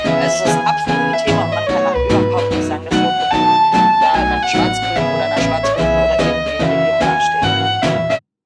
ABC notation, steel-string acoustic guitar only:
X:1
M:4/4
L:1/8
Q:"Swing" 1/4=146
K:Bmix
V:1 name="Steel-string acoustic guitar"
[C,E,B,CG] z [C,E,B,CG] z [C,E,B,CG] z [C,E,B,CG] z | [B,,F,A,DF] z [B,,F,A,DF] z [B,,F,A,DF] z [B,,F,A,DF] z | [B,,F,A,DF] z [B,,F,A,DF] z [B,,F,A,DF] z [B,,F,A,DF] z | [C,E,B,CG] z [C,E,B,CG] z [C,E,B,CG] z [C,E,B,CG] z |
[C,E,^A,CF] z [C,E,A,CF] z [C,E,A,CF] z [C,E,A,CF] z |]